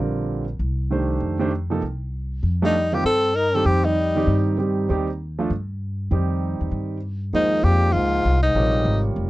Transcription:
Already playing: A#1 D3 G3 C4
0.00 F4 A#4
0.59 C2
0.90 D#3 A3 D4 G4 C5
1.20 F2
1.39 D#3 A3 D4 G4 C5
1.70 C3 F3 A#3 D#4 A4
1.82 C2
2.43 F2
2.62 F3 G3 A3 D4 D#4 F4 A4
2.92 D#3 G3 A#3 C4 D#4 F4 G4
3.04 G2 C4 A4
3.35 D#4 A#4
3.54 D#3 G3 C4 D#4 G4 A4
3.65 F2 C4 G4
3.85 G3 D#4
4.15 D#3 G3 C4 D#4 G4
4.27 G2
4.58 D#3 G3 C4 D#4 G4
4.89 D#2 D#3 G3 C4 D#4 G4
5.39 F3 A3 D4 F4 A4
5.50 G2
6.11 F2 D#3 G3 C4 D#4 G4
6.61 E2
6.71 G2
7.33 D#2 G#2 F3 G#3 A#3 D#4 C5
7.64 F2 A#2 G4
7.93 C#2 G#2 F4
8.25 C2
8.43 G#2 D#4
8.55 A#1 C3 G3 F4 A#4 C#5
8.85 G#1
9.16 F1

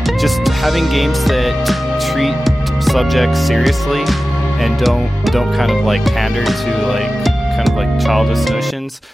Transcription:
Already playing: D#3 A#3 C#4 F4 D#5
0.06 A#1 C5, closed hi-hat, mid tom
0.26 floor tom
0.45 C2 C3 C4 G4 A#4, kick, crash
0.50 A#4 D#5
1.26 D#5, kick, closed hi-hat
1.66 D#5, snare, closed hi-hat
2.46 C#2, kick, closed hi-hat
2.86 D#2 D#3 G3 C#4 F4 G4, kick, closed hi-hat
2.90 C#5 E5
2.97 F5
3.66 muted fingered electric bass stroke, kick, closed hi-hat
4.06 C#2, snare, closed hi-hat
4.86 G1, kick, closed hi-hat
5.24 G#1 C3 G#3 A#3 G4 A#4, kick, closed hi-hat
5.28 A#4 D#5
5.69 C5
6.06 C#5, kick, closed hi-hat
6.46 D#5, snare, closed hi-hat
7.26 C2 F5, kick, closed hi-hat
7.65 C#2 C#3 F3 A#3 D#4 F4, kick, closed hi-hat
7.70 C#5
7.76 D#5
8.05 C#5
8.47 C5, muted fingered electric bass stroke, closed hi-hat

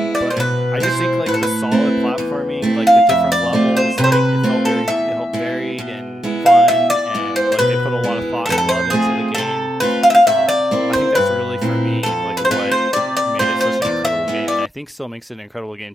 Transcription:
Already playing: G#3 B3 E4 E5
0.15 D5
0.30 C5
0.37 B2 B4
0.80 B2 G#3 E4 C5
1.26 A2 B4
1.34 A4
1.43 B4
1.72 A3 C4 E4
2.18 E2
2.62 A3 C4 E4
2.87 F5
3.09 F2 E5
3.32 D5
3.53 A3 C4 F4
3.77 C5
3.98 C3 B4
4.04 C5
4.12 B4
4.43 A3 C4 F4
4.65 A4
4.88 E2 E5
5.33 G#3 B3 E4
5.78 B2
6.23 G#3 B3 E4
6.46 F5
6.68 E2 E5
6.90 D5
7.14 G#3 B3 E4
7.36 C5
7.52 C5
7.59 B2 B4
8.04 G#3 B3 E4
8.46 F2 A4
8.50 A4 B4
8.58 A4
8.69 C5
8.90 A3 C4 G#4
8.95 F4
9.35 C3 A4
9.80 A3 C4 F4 B4
10.03 F5
10.10 E5
10.15 F5
10.27 C3 E5
10.49 D5
10.71 A#3 C4 E4
10.93 C5
11.15 G2 B4
11.61 A#2 C4 E4
12.03 F2 A4
12.37 B4
12.45 C5
12.51 A3 C4 F4 B4
12.72 C5
12.93 C3 D5
13.17 D5
13.39 A3 C4 F4 C5
13.61 C5
13.82 E2 D5
14.05 E5
14.28 G#3 B3 E4
14.48 D5

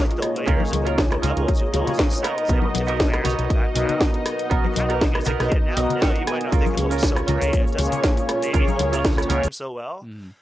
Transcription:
Already playing: A#3 D#4 F4 G#4 C#5 D#5
0.10 muted clean electric guitar stroke, closed hi-hat
0.22 cross-stick, open hi-hat
0.36 closed hi-hat
0.46 C#2 A#3 C#4 F4 G#4 A#4 C#5, kick, closed hi-hat
0.60 high conga
0.72 C#2, muted clean electric guitar stroke, open hi-hat, high conga
0.85 C#4 F4 A#4, closed hi-hat, high bongo
0.98 kick, snare, closed hi-hat
1.11 muted clean electric guitar stroke, cross-stick, closed hi-hat
1.22 C#2 C#4 F4 A#4, open hi-hat, low conga
1.37 C#2, closed hi-hat
1.48 kick, closed hi-hat, high bongo
1.73 C#2 A#3 F4 G#4 C#5, muted clean electric guitar stroke, open hi-hat, high bongo
1.86 muted clean electric guitar stroke, closed hi-hat, low conga
1.98 muted clean electric guitar stroke, kick, snare, closed hi-hat
2.12 muted clean electric guitar stroke, closed hi-hat
2.23 B3 D#4 A#4, cross-stick, open hi-hat
2.38 closed hi-hat
2.48 B1 B3 F#4 A#4 D#5, kick, closed hi-hat
2.62 high conga
2.74 B1, muted clean electric guitar stroke, open hi-hat, high conga
2.87 B3 D#4 A#4, closed hi-hat
3.00 kick, snare, closed hi-hat
3.12 muted clean electric guitar stroke, cross-stick, closed hi-hat
3.24 B1 B3 D#4 C#5, open hi-hat, low conga
3.38 B1, closed hi-hat
3.50 kick, closed hi-hat
3.74 B1 B3 F#4 A#4 D#5, muted clean electric guitar stroke, open hi-hat, high bongo
3.88 muted clean electric guitar stroke, closed hi-hat, low conga
4.00 muted clean electric guitar stroke, kick, snare, closed hi-hat
4.13 muted clean electric guitar stroke, closed hi-hat
4.26 cross-stick, open hi-hat
4.39 closed hi-hat
4.50 B1 B3 D#4 F#4 A#4 D#5, kick, closed hi-hat
4.64 high conga
4.75 B1, muted clean electric guitar stroke, open hi-hat, high conga
4.89 B3 D#4 A#4, closed hi-hat, high bongo
5.01 kick, snare, closed hi-hat
5.14 muted clean electric guitar stroke, cross-stick, closed hi-hat
5.26 B1 B3 D#4 A#4, open hi-hat, low conga
5.40 B1, cross-stick, closed hi-hat
5.51 kick, closed hi-hat, high bongo
5.76 B1 B3 F#4 A#4 D#5, muted clean electric guitar stroke, open hi-hat, high bongo
5.90 muted clean electric guitar stroke, closed hi-hat, low conga
6.01 F#5, muted clean electric guitar stroke, kick, snare, closed hi-hat
6.15 muted clean electric guitar stroke, closed hi-hat
6.27 G#5, cross-stick, open hi-hat
6.41 closed hi-hat
6.51 C#2 A#3 C#4 F4 G#4 A#4 C#5, kick, closed hi-hat, shaker
6.66 high conga, shaker
6.77 C#2, muted clean electric guitar stroke, open hi-hat, high conga
6.90 C#4 F4 A#4, closed hi-hat, shaker
7.03 kick, snare, closed hi-hat, shaker
7.16 muted clean electric guitar stroke, cross-stick, closed hi-hat, shaker
7.27 C#2 C#4 F4 A#4, open hi-hat, low conga
7.42 C#2, closed hi-hat, shaker
7.53 kick, closed hi-hat, shaker
7.67 shaker
7.78 C#2 A#3 F4 G#4 C#5, muted clean electric guitar stroke, open hi-hat, high bongo
7.91 muted clean electric guitar stroke, closed hi-hat, low conga, shaker
8.03 muted clean electric guitar stroke, kick, snare, closed hi-hat, shaker
8.16 muted clean electric guitar stroke, closed hi-hat, shaker
8.29 cross-stick, open hi-hat
8.42 closed hi-hat, shaker
8.53 C#2 A#3 C#4 F4 G#4 A#4 C#5, kick, closed hi-hat, shaker
8.68 high conga, shaker
8.78 C#2, muted clean electric guitar stroke, open hi-hat, high conga
8.92 C#4 F4 A#4, closed hi-hat, high bongo, shaker
9.05 kick, snare, closed hi-hat, shaker
9.17 muted clean electric guitar stroke, cross-stick, closed hi-hat, shaker
9.29 C#2 C#4 F4 A#4, open hi-hat, low conga
9.43 C#2, closed hi-hat, shaker

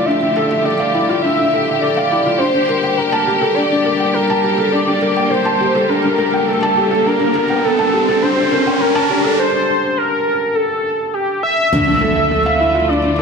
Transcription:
Already playing: D2 D3 F3 A3 D4 E4 F4 G4 A4 E5 F5
0.05 D4 E5
0.22 D4
0.36 A4
0.50 E5
0.65 A4 D5
0.80 F5
0.94 E4
1.09 F4
1.22 D4 E5
1.39 D4
1.54 A4
1.68 E5
1.81 A4 D5
1.97 F5
2.11 E4
2.26 F4
2.38 D2 G3 A#3 D4 C5, riser
2.54 D4
2.69 A#4
2.83 G5
2.97 A#4
3.12 A5
3.27 G4
3.42 A4
3.54 D4 D5
3.71 D4
3.85 A#4
4.00 G5
4.14 A#4
4.30 A5
4.44 G4
4.58 A4
4.72 D4 D5
4.87 D4
5.02 A#4
5.16 G5
5.30 A#4 C5
5.45 A5
5.60 G4
5.75 A4
5.89 D4 A#4
6.04 D4
6.18 A#4
6.33 G5
6.47 A4 A#4
6.63 A5
6.77 G4
6.91 A4
7.06 D4 A#4
7.20 D4
7.35 A#4
7.50 G5
7.64 A4 A#4
7.79 A5
7.93 G4
8.09 A4
8.22 D4 C5
8.38 D4
8.51 A#4
8.67 G5
8.80 A#4
8.95 A5
9.10 G4
9.24 A4
9.39 C5
9.97 A#4
10.55 A4
11.13 G4
11.43 E5
11.72 D2 D3 F3 A3 D4, impact
11.87 D4
12.01 A4
12.16 E5
12.31 A4
12.46 F5
12.60 E4
12.75 F4
12.88 D4 D5
13.04 D4
13.19 A4

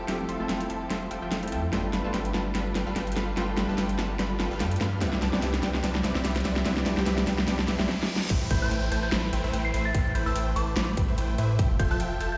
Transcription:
Already playing: F3 A3 C4 E4 G4 A4
0.07 F1 F3 A3 C4 E4 F4 G4 A4 E5 G5, snare, closed hi-hat
0.29 F1 F3 F4 A4 E5 C6, closed hi-hat
0.38 F1 F3 A3 C4 E4 F4 A4 E5 A5
0.42 A4
0.49 F1 F3 F4 A4 E5 G5, snare, closed hi-hat
0.60 closed hi-hat
0.70 F1 F3 F4 A4 E5 A5, closed hi-hat
0.90 F1 F3 F4 A4 E5 C6, snare, closed hi-hat
1.11 F1 F3 F4 A4 E5 G5, closed hi-hat
1.22 F1 F3 F4 A4 E5 G5
1.31 F1 F3 F4 A4 E5 G5, snare, closed hi-hat
1.42 A3 C4 E4 A4, closed hi-hat
1.48 closed hi-hat
1.52 F2 F3 F4 A4 E5 G5, closed hi-hat
1.72 G1 G3 A3 B3 D4 F4 A4 B4 G5, snare, closed hi-hat, riser
1.93 G1 G3 F4 A4 B4 B5, snare, closed hi-hat
2.03 G1 G3 A3 B3 D4 F4 A4 B4 A5
2.14 G1 G3 F4 A4 B4 G5, snare, closed hi-hat
2.25 closed hi-hat
2.34 G1 G3 F4 A4 B4 A5, snare, closed hi-hat
2.55 G1 G3 F4 A4 B4 B5, snare, closed hi-hat
2.75 G1 G3 F4 A4 B4 G5, snare, closed hi-hat
2.87 G1 G3 F4 A4 B4 F5
2.96 G1 G3 F4 A4 B4 G5, snare, closed hi-hat
3.07 closed hi-hat
3.12 closed hi-hat
3.16 G1 G3 F4 A4 B4 F5, snare, closed hi-hat
3.36 G1 G3 A3 B3 D4 F4 A4 B4 G5, snare, closed hi-hat
3.57 G1 G3 F4 A4 B4 B5, snare, closed hi-hat
3.67 G1 G3 A3 B3 D4 F4 G4 A4 B4 A5
3.78 G1 G3 F4 A4 B4 G5, snare, closed hi-hat
3.89 closed hi-hat
3.99 G1 G3 F4 A4 B4 A5, snare, closed hi-hat
4.19 G1 G3 F4 A4 B4 B5, snare, closed hi-hat
4.40 G1 G3 F4 A4 B4 G5, snare, closed hi-hat
4.51 G1 G3 F4 A4 B4 F5
4.60 G2 G3 F4 A4 B4 G5, snare, closed hi-hat
4.71 closed hi-hat
4.76 closed hi-hat
4.81 G2 G3 F4 A4 B4 F5, snare, closed hi-hat
5.00 C2 C3 G3 B3 C4 D4 E4 G4 B4 D5 E5, snare, closed hi-hat
5.13 snare
5.22 C2 C4 G4 B4 D5 A5, snare, closed hi-hat
5.31 C2 G3 B3 C4 D4 G4 B4 D5 G5, snare
5.35 E4
5.42 C2 C4 G4 B4 D5 E5, snare, closed hi-hat
5.54 snare, closed hi-hat
5.63 C2 C4 G4 B4 D5 G5, snare, closed hi-hat
5.74 snare
5.83 C2 C4 G4 B4 D5 A5, snare, closed hi-hat
5.95 snare
6.04 C2 C4 G4 B4 D5 E5, snare, closed hi-hat
6.15 C2 C4 G4 B4 D5 E5, snare
6.25 C2 C4 G4 B4 D5 E5, snare, closed hi-hat
6.36 snare, closed hi-hat
6.40 closed hi-hat
6.45 C2 C4 G4 B4 D5 E5, snare, closed hi-hat
6.56 snare
6.65 C2 G3 B3 C4 D4 E4 G4 B4 D5 E5, snare, closed hi-hat
6.77 snare
6.86 C2 C4 G4 B4 D5 A5, snare, closed hi-hat
6.96 C2 G3 B3 C4 D4 G4 B4 D5 G5, snare
7.06 C2 C4 G4 B4 D5 E5, snare, closed hi-hat
7.18 snare, closed hi-hat
7.27 C2 C4 G4 B4 D5 G5, snare, closed hi-hat
7.38 snare
7.48 C2 C4 G4 B4 D5 A5, snare, closed hi-hat, reverse cymbal
7.59 snare
7.68 C2 C4 G4 B4 D5 E5, snare, closed hi-hat
7.80 C2 C4 G4 B4 D5 E5, snare
7.89 snare
8.03 snare
8.16 snare
8.30 A1 A3 E4 B4 C5 G5, kick, closed hi-hat, crash, downlifter
8.51 A1 A3 E4 B4 C5 B5 G6, kick, closed hi-hat
8.62 A1 A3 E4 B4 C5 A5 G6
8.71 A1 A3 E4 B4 C5 G5, closed hi-hat
8.92 A1 A3 E4 B4 C5 A5 G6, closed hi-hat
9.03 G6
9.12 A1 A3 E4 B4 C5 B5, snare, closed hi-hat
9.33 A1 A3 E4 B4 C5 G5, closed hi-hat
9.44 A1 A3 E4 B4 C5 E5
9.53 A1 A3 E4 B4 C5 G5, closed hi-hat
9.65 C7
9.74 A1 A3 E4 B4 C5 E5, closed hi-hat
9.85 A6
9.95 A1 A3 E4 B4 C5 G5, kick, closed hi-hat
10.15 A1 A3 E4 B4 C5 B5 G6, closed hi-hat
10.26 A1 A3 E4 B4 C5 A5 E6
10.35 A1 A3 E4 B4 C5 G5 E6, closed hi-hat
10.56 A1 A3 E4 B4 C5 A5 D6, closed hi-hat
10.77 A1 A3 E4 B4 C5 B5, snare, closed hi-hat
10.97 A1 A3 E4 B4 C5 G5, kick, closed hi-hat
11.08 A1 A3 E4 B4 C5 E5
11.18 A1 A3 E4 B4 C5 G5, closed hi-hat
11.38 A2 A3 E4 B4 C5 E5, closed hi-hat
11.59 F1 F3 F4 A4 E5 G5, kick, closed hi-hat
11.79 F1 F3 F4 A4 E5 C6 G6, kick, closed hi-hat
11.91 F1 F3 F4 A4 E5 A5 G6
12.00 F1 F3 F4 A4 E5 G5, closed hi-hat
12.21 F1 F3 F4 A4 E5 A5 G6, closed hi-hat
12.32 G6

